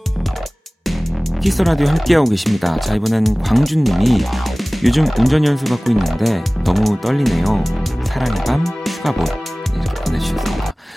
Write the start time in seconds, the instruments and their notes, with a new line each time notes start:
0.06 kick, closed hi-hat
0.16 wobble bass E1
0.26 wobble bass E1, kick, closed hi-hat
0.36 cross-stick, closed hi-hat
0.46 closed hi-hat
0.66 closed hi-hat
0.86 wobble bass E1, snare, closed hi-hat
1.06 closed hi-hat
1.26 closed hi-hat
1.46 wobble bass B1, kick, open hi-hat
1.66 wobble bass E1, kick, closed hi-hat
1.86 closed hi-hat
1.96 cross-stick, closed hi-hat
2.06 wobble bass B1, closed hi-hat
2.26 closed hi-hat
2.46 snare, closed hi-hat
2.66 cross-stick, closed hi-hat
2.76 wobble bass E1
2.86 closed hi-hat
3.06 open hi-hat
3.26 kick, closed hi-hat
3.36 wobble bass E1
3.46 wobble bass E1, kick, closed hi-hat
3.56 cross-stick, closed hi-hat
3.66 closed hi-hat
3.86 wobble bass E1, snare, open hi-hat
4.06 snare, closed hi-hat
4.16 wobble bass B1, snare
4.26 closed hi-hat
4.33 snare
4.46 snare, closed hi-hat
4.56 snare, closed hi-hat
4.66 kick, open hi-hat
4.73 snare
4.86 wobble bass E1, string section E3 E4 G4 B4, kick, closed hi-hat
5.06 closed hi-hat
5.16 cross-stick, closed hi-hat
5.26 wobble bass B1, closed hi-hat
5.46 closed hi-hat
5.66 snare, closed hi-hat
5.86 cross-stick, closed hi-hat
5.96 wobble bass E1
6.06 closed hi-hat
6.26 open hi-hat
6.46 kick, closed hi-hat
6.56 wobble bass E1
6.66 wobble bass E1, kick, closed hi-hat
6.76 cross-stick, closed hi-hat
6.86 closed hi-hat
7.06 closed hi-hat
7.26 wobble bass E1, snare, closed hi-hat
7.46 closed hi-hat
7.66 closed hi-hat
7.86 wobble bass B1, kick, open hi-hat
8.06 wobble bass E1, kick, closed hi-hat
8.26 closed hi-hat
8.36 cross-stick, closed hi-hat
8.46 wobble bass B1, closed hi-hat
8.66 closed hi-hat
8.86 snare, closed hi-hat
9.06 cross-stick, closed hi-hat
9.16 wobble bass E1
9.26 closed hi-hat
9.46 open hi-hat
9.66 kick, closed hi-hat
9.76 wobble bass E1
9.86 wobble bass E1, kick, closed hi-hat
9.96 cross-stick, closed hi-hat
10.06 wobble bass E1, closed hi-hat
10.26 closed hi-hat
10.36 wobble bass E1
10.46 snare, closed hi-hat
10.56 wobble bass G1
10.66 closed hi-hat